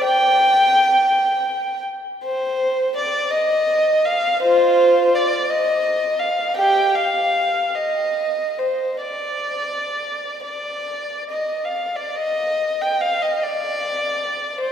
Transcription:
0, 0, Header, 1, 2, 480
1, 0, Start_track
1, 0, Key_signature, -3, "minor"
1, 0, Tempo, 749064
1, 31, Time_signature, 6, 3, 24, 8
1, 509, Tempo, 721154
1, 4349, Tempo, 770218
1, 4829, Tempo, 814111
1, 5309, Tempo, 909091
1, 6269, Tempo, 1006711
1, 6749, Tempo, 1195219
1, 7229, Tempo, 842697
1, 8189, Tempo, 757576
1, 8737, End_track
2, 0, Start_track
2, 0, Title_t, "Violin"
2, 0, Program_c, 0, 40
2, 28, Note_on_c, 0, 79, 79
2, 1197, Note_off_c, 0, 79, 0
2, 1470, Note_on_c, 0, 72, 67
2, 1921, Note_off_c, 0, 72, 0
2, 1950, Note_on_c, 0, 74, 71
2, 2178, Note_on_c, 0, 75, 67
2, 2192, Note_off_c, 0, 74, 0
2, 2668, Note_off_c, 0, 75, 0
2, 2675, Note_on_c, 0, 77, 67
2, 2911, Note_off_c, 0, 77, 0
2, 2921, Note_on_c, 0, 72, 73
2, 2926, Note_on_c, 0, 65, 53
2, 3374, Note_off_c, 0, 65, 0
2, 3389, Note_off_c, 0, 72, 0
2, 3406, Note_on_c, 0, 74, 62
2, 3636, Note_off_c, 0, 74, 0
2, 3640, Note_on_c, 0, 75, 59
2, 4101, Note_on_c, 0, 77, 51
2, 4107, Note_off_c, 0, 75, 0
2, 4341, Note_on_c, 0, 67, 58
2, 4347, Note_off_c, 0, 77, 0
2, 4348, Note_on_c, 0, 79, 65
2, 4565, Note_off_c, 0, 67, 0
2, 4580, Note_off_c, 0, 79, 0
2, 4590, Note_on_c, 0, 77, 55
2, 5066, Note_off_c, 0, 77, 0
2, 5070, Note_on_c, 0, 75, 51
2, 5540, Note_off_c, 0, 75, 0
2, 5541, Note_on_c, 0, 72, 40
2, 5771, Note_on_c, 0, 74, 49
2, 5779, Note_off_c, 0, 72, 0
2, 6480, Note_off_c, 0, 74, 0
2, 6495, Note_on_c, 0, 74, 41
2, 6854, Note_off_c, 0, 74, 0
2, 6879, Note_on_c, 0, 75, 37
2, 7013, Note_off_c, 0, 75, 0
2, 7019, Note_on_c, 0, 77, 38
2, 7139, Note_off_c, 0, 77, 0
2, 7144, Note_on_c, 0, 74, 45
2, 7224, Note_on_c, 0, 75, 62
2, 7234, Note_off_c, 0, 74, 0
2, 7584, Note_off_c, 0, 75, 0
2, 7595, Note_on_c, 0, 79, 54
2, 7706, Note_on_c, 0, 77, 63
2, 7713, Note_off_c, 0, 79, 0
2, 7826, Note_on_c, 0, 75, 54
2, 7830, Note_off_c, 0, 77, 0
2, 7945, Note_on_c, 0, 74, 62
2, 7949, Note_off_c, 0, 75, 0
2, 8665, Note_on_c, 0, 72, 66
2, 8668, Note_off_c, 0, 74, 0
2, 8737, Note_off_c, 0, 72, 0
2, 8737, End_track
0, 0, End_of_file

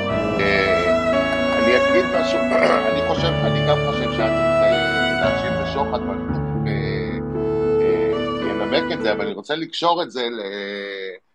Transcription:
0, 0, Header, 1, 3, 480
1, 0, Start_track
1, 0, Tempo, 1013514
1, 47, Time_signature, 3, 2, 24, 8
1, 1007, Tempo, 1036269
1, 2927, Tempo, 1075269
1, 3887, Tempo, 1156069
1, 4261, End_track
2, 0, Start_track
2, 0, Title_t, "Viola"
2, 0, Program_c, 0, 41
2, 0, Note_on_c, 0, 74, 111
2, 50, Note_off_c, 0, 74, 0
2, 52, Note_on_c, 0, 76, 115
2, 533, Note_on_c, 0, 73, 114
2, 540, Note_off_c, 0, 76, 0
2, 1010, Note_on_c, 0, 76, 100
2, 1017, Note_off_c, 0, 73, 0
2, 1246, Note_on_c, 0, 73, 96
2, 1253, Note_off_c, 0, 76, 0
2, 1483, Note_off_c, 0, 73, 0
2, 1486, Note_on_c, 0, 74, 102
2, 1964, Note_on_c, 0, 76, 111
2, 1971, Note_off_c, 0, 74, 0
2, 2207, Note_on_c, 0, 78, 107
2, 2214, Note_off_c, 0, 76, 0
2, 2446, Note_on_c, 0, 73, 92
2, 2453, Note_off_c, 0, 78, 0
2, 2685, Note_off_c, 0, 73, 0
2, 3397, Note_on_c, 0, 69, 91
2, 3754, Note_on_c, 0, 74, 81
2, 3760, Note_off_c, 0, 69, 0
2, 3885, Note_on_c, 0, 71, 76
2, 3891, Note_off_c, 0, 74, 0
2, 4123, Note_on_c, 0, 69, 65
2, 4129, Note_off_c, 0, 71, 0
2, 4261, Note_off_c, 0, 69, 0
2, 4261, End_track
3, 0, Start_track
3, 0, Title_t, "Grand piano"
3, 0, Program_c, 1, 0
3, 0, Control_c, 1, 64, 127
3, 0, Note_on_c, 1, 43, 53
3, 0, Note_on_c, 1, 58, 61
3, 0, Note_on_c, 1, 60, 64
3, 0, Note_on_c, 1, 65, 63
3, 47, Note_on_c, 1, 33, 75
3, 51, Note_off_c, 1, 43, 0
3, 54, Control_c, 1, 64, 0
3, 57, Note_off_c, 1, 58, 0
3, 57, Note_off_c, 1, 60, 0
3, 57, Note_off_c, 1, 65, 0
3, 132, Control_c, 1, 64, 127
3, 171, Note_on_c, 1, 40, 58
3, 292, Note_on_c, 1, 57, 58
3, 363, Note_off_c, 1, 40, 0
3, 412, Note_on_c, 1, 59, 54
3, 483, Note_off_c, 1, 57, 0
3, 531, Note_on_c, 1, 61, 70
3, 602, Note_off_c, 1, 59, 0
3, 656, Note_on_c, 1, 59, 56
3, 721, Note_off_c, 1, 61, 0
3, 773, Note_on_c, 1, 61, 67
3, 843, Note_off_c, 1, 59, 0
3, 897, Note_on_c, 1, 59, 65
3, 962, Note_off_c, 1, 61, 0
3, 1008, Note_on_c, 1, 61, 69
3, 1083, Note_off_c, 1, 59, 0
3, 1134, Note_on_c, 1, 59, 67
3, 1198, Note_off_c, 1, 61, 0
3, 1252, Note_on_c, 1, 57, 57
3, 1322, Note_off_c, 1, 59, 0
3, 1369, Note_on_c, 1, 40, 52
3, 1442, Note_off_c, 1, 57, 0
3, 1469, Note_off_c, 1, 33, 0
3, 1487, Note_on_c, 1, 38, 79
3, 1488, Note_off_c, 1, 40, 0
3, 1493, Control_c, 1, 64, 0
3, 1570, Control_c, 1, 64, 127
3, 1607, Note_on_c, 1, 45, 56
3, 1729, Note_on_c, 1, 57, 56
3, 1798, Note_off_c, 1, 45, 0
3, 1845, Note_on_c, 1, 59, 54
3, 1919, Note_off_c, 1, 57, 0
3, 1960, Note_on_c, 1, 64, 67
3, 2038, Note_off_c, 1, 59, 0
3, 2082, Note_on_c, 1, 59, 54
3, 2157, Note_off_c, 1, 64, 0
3, 2202, Note_on_c, 1, 64, 56
3, 2279, Note_off_c, 1, 59, 0
3, 2323, Note_on_c, 1, 59, 59
3, 2399, Note_off_c, 1, 64, 0
3, 2431, Note_off_c, 1, 38, 0
3, 2445, Note_on_c, 1, 33, 72
3, 2446, Note_off_c, 1, 59, 0
3, 2457, Control_c, 1, 64, 0
3, 2537, Control_c, 1, 64, 127
3, 2563, Note_on_c, 1, 40, 56
3, 2687, Note_on_c, 1, 57, 56
3, 2756, Note_off_c, 1, 40, 0
3, 2805, Note_on_c, 1, 59, 51
3, 2879, Note_off_c, 1, 57, 0
3, 2911, Note_off_c, 1, 33, 0
3, 2927, Note_off_c, 1, 59, 0
3, 2933, Note_on_c, 1, 38, 68
3, 2934, Control_c, 1, 64, 0
3, 3002, Control_c, 1, 64, 127
3, 3050, Note_on_c, 1, 45, 54
3, 3170, Note_on_c, 1, 57, 51
3, 3238, Note_off_c, 1, 45, 0
3, 3290, Note_on_c, 1, 59, 50
3, 3357, Note_off_c, 1, 57, 0
3, 3407, Note_on_c, 1, 64, 55
3, 3476, Note_off_c, 1, 59, 0
3, 3527, Note_on_c, 1, 59, 45
3, 3596, Note_off_c, 1, 64, 0
3, 3646, Note_on_c, 1, 64, 47
3, 3717, Note_off_c, 1, 59, 0
3, 3768, Note_on_c, 1, 59, 49
3, 3840, Note_off_c, 1, 64, 0
3, 3895, Note_on_c, 1, 64, 48
3, 3960, Note_off_c, 1, 59, 0
3, 4007, Note_on_c, 1, 59, 49
3, 4081, Note_off_c, 1, 64, 0
3, 4136, Note_on_c, 1, 57, 42
3, 4199, Note_off_c, 1, 59, 0
3, 4261, Note_off_c, 1, 38, 0
3, 4261, Note_off_c, 1, 57, 0
3, 4261, End_track
0, 0, End_of_file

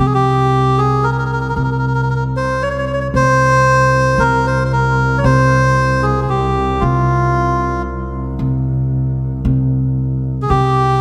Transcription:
0, 0, Header, 1, 4, 480
1, 0, Start_track
1, 0, Tempo, 1050788
1, 2395, Time_signature, 10, 3, 24, 8
1, 5026, End_track
2, 0, Start_track
2, 0, Title_t, "Melodica"
2, 0, Program_c, 0, 22
2, 28, Note_on_c, 0, 68, 70
2, 60, Note_off_c, 0, 68, 0
2, 65, Note_on_c, 0, 67, 92
2, 356, Note_on_c, 0, 68, 75
2, 367, Note_off_c, 0, 67, 0
2, 473, Note_on_c, 0, 70, 84
2, 480, Note_off_c, 0, 68, 0
2, 504, Note_off_c, 0, 70, 0
2, 511, Note_on_c, 0, 70, 61
2, 534, Note_off_c, 0, 70, 0
2, 541, Note_on_c, 0, 70, 69
2, 567, Note_off_c, 0, 70, 0
2, 574, Note_on_c, 0, 70, 55
2, 600, Note_off_c, 0, 70, 0
2, 607, Note_on_c, 0, 70, 67
2, 634, Note_off_c, 0, 70, 0
2, 641, Note_on_c, 0, 70, 56
2, 674, Note_off_c, 0, 70, 0
2, 680, Note_on_c, 0, 70, 65
2, 704, Note_off_c, 0, 70, 0
2, 711, Note_on_c, 0, 70, 54
2, 741, Note_off_c, 0, 70, 0
2, 748, Note_on_c, 0, 70, 61
2, 776, Note_off_c, 0, 70, 0
2, 783, Note_on_c, 0, 70, 50
2, 810, Note_off_c, 0, 70, 0
2, 816, Note_on_c, 0, 70, 54
2, 848, Note_off_c, 0, 70, 0
2, 854, Note_on_c, 0, 70, 53
2, 882, Note_off_c, 0, 70, 0
2, 888, Note_on_c, 0, 70, 65
2, 919, Note_off_c, 0, 70, 0
2, 926, Note_on_c, 0, 70, 53
2, 952, Note_off_c, 0, 70, 0
2, 959, Note_on_c, 0, 70, 66
2, 978, Note_off_c, 0, 70, 0
2, 985, Note_on_c, 0, 70, 57
2, 1022, Note_off_c, 0, 70, 0
2, 1080, Note_on_c, 0, 72, 78
2, 1199, Note_on_c, 0, 73, 77
2, 1201, Note_off_c, 0, 72, 0
2, 1229, Note_off_c, 0, 73, 0
2, 1236, Note_on_c, 0, 73, 61
2, 1265, Note_off_c, 0, 73, 0
2, 1272, Note_on_c, 0, 73, 67
2, 1303, Note_off_c, 0, 73, 0
2, 1310, Note_on_c, 0, 73, 62
2, 1334, Note_off_c, 0, 73, 0
2, 1341, Note_on_c, 0, 73, 71
2, 1367, Note_off_c, 0, 73, 0
2, 1374, Note_on_c, 0, 73, 62
2, 1405, Note_off_c, 0, 73, 0
2, 1441, Note_on_c, 0, 72, 103
2, 1916, Note_on_c, 0, 70, 96
2, 1932, Note_off_c, 0, 72, 0
2, 2039, Note_off_c, 0, 70, 0
2, 2041, Note_on_c, 0, 72, 83
2, 2117, Note_off_c, 0, 72, 0
2, 2124, Note_on_c, 0, 72, 62
2, 2155, Note_off_c, 0, 72, 0
2, 2158, Note_on_c, 0, 70, 86
2, 2367, Note_on_c, 0, 73, 69
2, 2371, Note_off_c, 0, 70, 0
2, 2397, Note_off_c, 0, 73, 0
2, 2397, Note_on_c, 0, 72, 96
2, 2753, Note_on_c, 0, 68, 74
2, 2767, Note_off_c, 0, 72, 0
2, 2834, Note_off_c, 0, 68, 0
2, 2841, Note_on_c, 0, 68, 55
2, 2874, Note_off_c, 0, 68, 0
2, 2875, Note_on_c, 0, 67, 78
2, 3108, Note_on_c, 0, 65, 72
2, 3122, Note_off_c, 0, 67, 0
2, 3574, Note_off_c, 0, 65, 0
2, 4760, Note_on_c, 0, 68, 64
2, 4793, Note_on_c, 0, 67, 86
2, 4794, Note_off_c, 0, 68, 0
2, 5026, Note_off_c, 0, 67, 0
2, 5026, End_track
3, 0, Start_track
3, 0, Title_t, "Upright bass"
3, 0, Program_c, 1, 32
3, 0, Note_on_c, 1, 48, 94
3, 695, Note_off_c, 1, 48, 0
3, 714, Note_on_c, 1, 48, 76
3, 1416, Note_off_c, 1, 48, 0
3, 1433, Note_on_c, 1, 48, 80
3, 1896, Note_off_c, 1, 48, 0
3, 1910, Note_on_c, 1, 48, 88
3, 2374, Note_off_c, 1, 48, 0
3, 2394, Note_on_c, 1, 48, 96
3, 3096, Note_off_c, 1, 48, 0
3, 3115, Note_on_c, 1, 48, 81
3, 3817, Note_off_c, 1, 48, 0
3, 3833, Note_on_c, 1, 48, 83
3, 4296, Note_off_c, 1, 48, 0
3, 4316, Note_on_c, 1, 48, 91
3, 4778, Note_off_c, 1, 48, 0
3, 4796, Note_on_c, 1, 48, 92
3, 5026, Note_off_c, 1, 48, 0
3, 5026, End_track
4, 0, Start_track
4, 0, Title_t, "Double bass"
4, 0, Program_c, 2, 43
4, 1, Note_on_c, 2, 36, 62
4, 4793, Note_off_c, 2, 36, 0
4, 4795, Note_on_c, 2, 36, 66
4, 5026, Note_off_c, 2, 36, 0
4, 5026, End_track
0, 0, End_of_file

